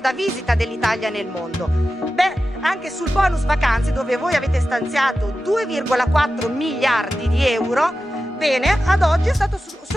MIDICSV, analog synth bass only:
0, 0, Header, 1, 2, 480
1, 0, Start_track
1, 0, Tempo, 697674
1, 672, Time_signature, 4, 2, 24, 8
1, 6848, End_track
2, 0, Start_track
2, 0, Title_t, "Analog synth bass"
2, 0, Program_c, 0, 38
2, 333, Note_on_c, 0, 39, 105
2, 420, Note_off_c, 0, 39, 0
2, 1150, Note_on_c, 0, 39, 87
2, 1277, Note_off_c, 0, 39, 0
2, 2111, Note_on_c, 0, 30, 87
2, 2573, Note_off_c, 0, 30, 0
2, 2591, Note_on_c, 0, 32, 97
2, 2717, Note_off_c, 0, 32, 0
2, 3073, Note_on_c, 0, 39, 86
2, 3198, Note_off_c, 0, 39, 0
2, 4174, Note_on_c, 0, 39, 105
2, 4260, Note_off_c, 0, 39, 0
2, 4991, Note_on_c, 0, 39, 87
2, 5117, Note_off_c, 0, 39, 0
2, 5952, Note_on_c, 0, 32, 103
2, 6078, Note_off_c, 0, 32, 0
2, 6094, Note_on_c, 0, 39, 90
2, 6413, Note_off_c, 0, 39, 0
2, 6433, Note_on_c, 0, 32, 100
2, 6558, Note_off_c, 0, 32, 0
2, 6848, End_track
0, 0, End_of_file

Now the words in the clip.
da visita dell'Italia nel mondo. Beh, anche sul bonus vacanze, dove voi avete stanziato 2,4 miliardi di euro, bene, ad oggi è stato